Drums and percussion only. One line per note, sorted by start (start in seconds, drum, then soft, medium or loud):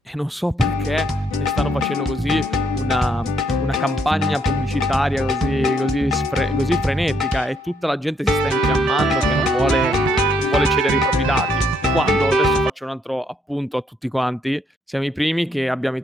0.61 kick medium
0.61 cross-stick medium
0.61 closed hi-hat soft
0.61 low agogo medium
0.85 closed hi-hat soft
0.98 cross-stick medium
0.98 closed hi-hat soft
0.98 low agogo medium
1.09 kick medium
1.09 closed hi-hat soft
1.34 closed hi-hat soft
1.46 cross-stick medium
1.46 closed hi-hat soft
1.46 low agogo medium
1.58 kick medium
1.58 closed hi-hat soft
1.81 cross-stick medium
1.81 closed hi-hat soft
1.81 low agogo medium
1.95 closed hi-hat soft
2.06 kick medium
2.06 closed hi-hat soft
2.30 cross-stick medium
2.30 closed hi-hat soft
2.30 low agogo medium
2.42 closed hi-hat soft
2.53 kick medium
2.53 cross-stick medium
2.53 closed hi-hat soft
2.53 low agogo medium
2.77 closed hi-hat soft
2.90 cross-stick medium
2.90 closed hi-hat soft
2.90 low agogo medium
3.02 kick medium
3.02 closed hi-hat soft
3.26 closed hi-hat soft
3.38 cross-stick medium
3.38 closed hi-hat soft
3.38 low agogo medium
3.50 kick medium
3.50 closed hi-hat soft
3.73 cross-stick medium
3.73 closed hi-hat soft
3.73 low agogo medium
3.87 closed hi-hat soft
3.98 kick medium
3.98 closed hi-hat soft
4.21 cross-stick medium
4.21 closed hi-hat soft
4.21 low agogo medium
4.35 closed hi-hat soft
4.44 kick medium
4.44 cross-stick medium
4.44 closed hi-hat soft
4.44 low agogo medium
4.70 closed hi-hat soft
4.81 cross-stick medium
4.81 closed hi-hat soft
4.81 low agogo medium
4.93 kick medium
4.93 closed hi-hat soft
5.17 closed hi-hat soft
5.29 cross-stick medium
5.29 closed hi-hat soft
5.29 low agogo medium
5.41 kick medium
5.41 closed hi-hat soft
5.64 cross-stick medium
5.64 closed hi-hat soft
5.64 low agogo medium
5.77 closed hi-hat soft
5.89 kick medium
5.89 closed hi-hat soft
6.11 cross-stick medium
6.11 closed hi-hat soft
6.11 low agogo medium
6.25 closed hi-hat soft
6.35 kick medium
6.35 cross-stick medium
6.35 closed hi-hat soft
6.35 low agogo medium
6.60 closed hi-hat soft
6.71 cross-stick medium
6.71 closed hi-hat soft
6.71 low agogo medium
6.83 kick medium
6.83 closed hi-hat soft
7.08 closed hi-hat soft
7.20 cross-stick medium
7.20 closed hi-hat soft
7.20 low agogo medium
7.31 kick medium
7.31 crash medium
8.27 kick medium
8.27 cross-stick medium
8.27 low agogo medium
8.27 maracas medium
8.40 maracas soft
8.51 closed hi-hat soft
8.51 maracas medium
8.63 kick medium
8.63 cross-stick medium
8.63 high conga medium
8.63 low agogo medium
8.63 maracas soft
8.75 kick medium
8.75 maracas medium
8.87 maracas soft
8.99 closed hi-hat soft
8.99 low conga medium
9.10 cross-stick medium
9.10 low agogo medium
9.10 maracas soft
9.21 kick medium
9.21 maracas medium
9.35 high conga medium
9.46 cross-stick medium
9.46 closed hi-hat medium
9.46 low conga medium
9.46 low agogo medium
9.46 maracas medium
9.59 maracas soft
9.69 kick medium
9.69 maracas medium
9.82 high conga medium
9.82 maracas soft
9.93 cross-stick medium
9.93 closed hi-hat soft
9.93 low conga medium
9.93 low agogo medium
9.93 maracas medium
10.06 high conga medium
10.06 maracas soft
10.17 kick medium
10.17 cross-stick medium
10.17 low agogo medium
10.17 maracas medium
10.30 maracas soft
10.41 closed hi-hat soft
10.41 maracas medium
10.53 kick medium
10.53 cross-stick medium
10.53 high conga medium
10.53 low agogo medium
10.53 maracas soft
10.65 kick medium
10.65 maracas medium
10.79 maracas soft
10.89 closed hi-hat medium
10.89 low conga medium
10.89 maracas medium
11.02 cross-stick medium
11.02 low agogo medium
11.02 maracas soft
11.13 kick medium
11.13 maracas medium
11.26 high conga medium
11.36 cross-stick medium
11.36 closed hi-hat medium
11.36 low conga medium
11.36 low agogo medium
11.36 maracas medium
11.50 maracas soft
11.61 kick medium
11.61 maracas medium
11.73 high conga medium
11.73 maracas soft
11.84 cross-stick medium
11.84 closed hi-hat soft
11.84 low conga medium
11.84 low agogo medium
11.84 maracas medium
11.97 high conga medium
11.97 maracas soft
12.08 kick medium
12.08 cross-stick medium
12.08 low agogo medium
12.08 maracas medium
12.20 maracas soft
12.31 closed hi-hat soft
12.31 maracas medium
12.44 kick medium
12.44 cross-stick medium
12.44 high conga medium
12.44 low agogo medium
12.44 maracas soft
12.55 kick medium
12.55 maracas medium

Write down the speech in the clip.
E non so perché ne stanno facendo così una, una campagna pubblicitaria così, così, fre- così frenetica e tutta la gente si sta infiammando che non vuole non vuole cedere i propri dati. Quando, adesso faccio un altro appunto a tutti quanti, siamo i primi che abbiamo i